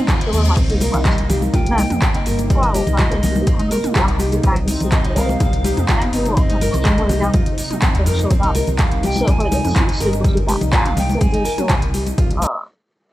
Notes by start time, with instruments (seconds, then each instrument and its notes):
Already playing: analog synth pad C3 D#4, reverse cymbal
0.08 nylon-string guitar F4, kick, clap, closed hi-hat, shaker
0.21 closed hi-hat
0.33 detuned saw bass D#2, nylon-string guitar D#4, open hi-hat, shaker
0.45 nylon-string guitar C4, closed hi-hat, shaker
0.57 detuned saw bass C2, analog synth pad C3 A#3 D#4, nylon-string guitar C4, kick, closed hi-hat, crash, shaker
0.70 nylon-string guitar D#4, closed hi-hat
0.80 nylon-string guitar A#4, open hi-hat, muted conga, high conga, shaker
0.94 detuned saw bass C2, closed hi-hat, low conga, shaker
1.05 nylon-string guitar G3, pan flute D#5, kick, clap, closed hi-hat, shaker
1.18 closed hi-hat, muted conga
1.29 nylon-string guitar G4, pan flute F5, open hi-hat, high conga, low conga, shaker
1.42 high conga, shaker
1.53 detuned saw bass C2, nylon-string guitar F4, pan flute G5, kick, closed hi-hat, mid tom, muted conga, shaker
1.66 closed hi-hat
1.78 nylon-string guitar D#4, open hi-hat, high conga, shaker
1.90 detuned saw bass F2, closed hi-hat, mid tom, muted conga, shaker
2.02 nylon-string guitar C4, kick, clap, closed hi-hat, shaker
2.14 nylon-string guitar D#4, closed hi-hat
2.26 detuned saw bass G1, nylon-string guitar A#4, open hi-hat, shaker
2.39 closed hi-hat, muted conga, shaker
2.50 nylon-string guitar G3, pan flute D#5, kick, closed hi-hat, shaker
2.63 closed hi-hat
2.74 nylon-string guitar G4, open hi-hat, muted conga, high conga, shaker
2.87 detuned saw bass C2, closed hi-hat, low conga, shaker
2.99 nylon-string guitar F4, kick, clap, closed hi-hat, shaker
3.12 closed hi-hat, mid tom, muted conga
3.23 nylon-string guitar D#4, open hi-hat, mid tom, high conga, low conga, shaker
3.35 high conga, shaker
3.47 nylon-string guitar C4, kick, closed hi-hat, muted conga, shaker
3.59 nylon-string guitar D#4, closed hi-hat
3.71 nylon-string guitar A#4, open hi-hat, shaker
3.84 closed hi-hat, mid tom, muted conga, shaker
3.95 detuned saw bass C2, nylon-string guitar G3, kick, clap, closed hi-hat, shaker
4.08 closed hi-hat
4.19 nylon-string guitar G4, open hi-hat, high conga, shaker
4.32 closed hi-hat, muted conga, shaker
4.43 detuned saw bass C2, analog synth pad C4, nylon-string guitar F4, kick, closed hi-hat, shaker
4.56 closed hi-hat
4.68 nylon-string guitar D#4, open hi-hat, muted conga, high conga, shaker
4.80 detuned saw bass C2, closed hi-hat, low conga, shaker
4.92 nylon-string guitar C4, pan flute D#5, kick, clap, closed hi-hat, shaker
5.04 nylon-string guitar D#4, closed hi-hat, muted conga
5.16 nylon-string guitar A#4, pan flute F5, open hi-hat, high conga, low conga, shaker
5.29 high conga, shaker
5.40 detuned saw bass C2, nylon-string guitar G3, pan flute F5, kick, closed hi-hat, mid tom, muted conga, shaker
5.53 closed hi-hat
5.64 nylon-string guitar G4, open hi-hat, high conga, shaker
5.77 detuned saw bass F2, closed hi-hat, mid tom, muted conga, shaker
5.88 nylon-string guitar F4, kick, clap, closed hi-hat, shaker
6.02 closed hi-hat
6.13 detuned saw bass G1, nylon-string guitar D#4, open hi-hat, shaker
6.26 closed hi-hat, muted conga, shaker
6.37 nylon-string guitar C4, pan flute D#5, kick, closed hi-hat, shaker
6.50 nylon-string guitar D#4, closed hi-hat
6.61 nylon-string guitar A#4, open hi-hat, muted conga, high conga, shaker
6.74 detuned saw bass C2, closed hi-hat, low conga, shaker
6.85 nylon-string guitar G3, kick, clap, closed hi-hat, shaker
6.98 closed hi-hat, mid tom, muted conga
7.09 nylon-string guitar G4, open hi-hat, mid tom, high conga, low conga, shaker
7.22 high conga, shaker
7.34 nylon-string guitar F4, kick, closed hi-hat, muted conga, shaker
7.46 closed hi-hat
7.58 nylon-string guitar D#4, open hi-hat, shaker
7.71 closed hi-hat, mid tom, muted conga, shaker
7.82 nylon-string guitar C4, kick, clap, closed hi-hat, shaker
7.95 detuned saw bass D#2, nylon-string guitar D#4, closed hi-hat
8.06 detuned saw bass F2, nylon-string guitar A#4, open hi-hat, high conga, shaker
8.19 closed hi-hat, muted conga, shaker
8.31 detuned saw bass C2, nylon-string guitar C4, kick, closed hi-hat, shaker
8.43 nylon-string guitar D#4, closed hi-hat
8.55 nylon-string guitar A#4, open hi-hat, muted conga, high conga, shaker
8.67 detuned saw bass C2, closed hi-hat, low conga, shaker
8.79 nylon-string guitar G3, pan flute F5, kick, clap, closed hi-hat, shaker
8.92 closed hi-hat, muted conga
9.03 nylon-string guitar G4, pan flute G5, open hi-hat, high conga, low conga, shaker
9.16 high conga, shaker
9.27 detuned saw bass C2, nylon-string guitar F4, pan flute G#5, kick, closed hi-hat, mid tom, muted conga, shaker
9.40 closed hi-hat
9.52 nylon-string guitar D#4, open hi-hat, high conga, shaker
9.64 detuned saw bass F2, closed hi-hat, mid tom, muted conga, shaker
9.76 nylon-string guitar C4, kick, clap, closed hi-hat, shaker
9.89 nylon-string guitar D#4, closed hi-hat
10.00 detuned saw bass G1, nylon-string guitar A#4, open hi-hat, shaker
10.13 closed hi-hat, muted conga, shaker
10.24 nylon-string guitar G3, kick, closed hi-hat, shaker
10.37 closed hi-hat
10.48 nylon-string guitar G4, open hi-hat, muted conga, high conga, shaker
10.61 detuned saw bass C2, closed hi-hat, low conga, shaker
10.73 nylon-string guitar F4, pan flute F5, kick, clap, closed hi-hat, shaker
10.85 closed hi-hat, mid tom, muted conga
10.97 nylon-string guitar D#4, pan flute G5, open hi-hat, mid tom, high conga, low conga, shaker
11.09 high conga, shaker
11.21 nylon-string guitar C4, pan flute G#5, kick, closed hi-hat, muted conga, shaker
11.33 nylon-string guitar D#4, closed hi-hat
11.45 nylon-string guitar A#4, open hi-hat, shaker
11.58 closed hi-hat, mid tom, muted conga, shaker
11.69 detuned saw bass C2, nylon-string guitar G3, kick, clap, closed hi-hat, shaker
11.82 closed hi-hat
11.94 nylon-string guitar G4, open hi-hat, high conga, shaker
12.06 closed hi-hat, muted conga, shaker
12.18 detuned saw bass C2, analog synth pad G3, nylon-string guitar F4, kick, closed hi-hat, shaker
12.31 closed hi-hat
12.42 nylon-string guitar D#4, open hi-hat, muted conga, high conga, shaker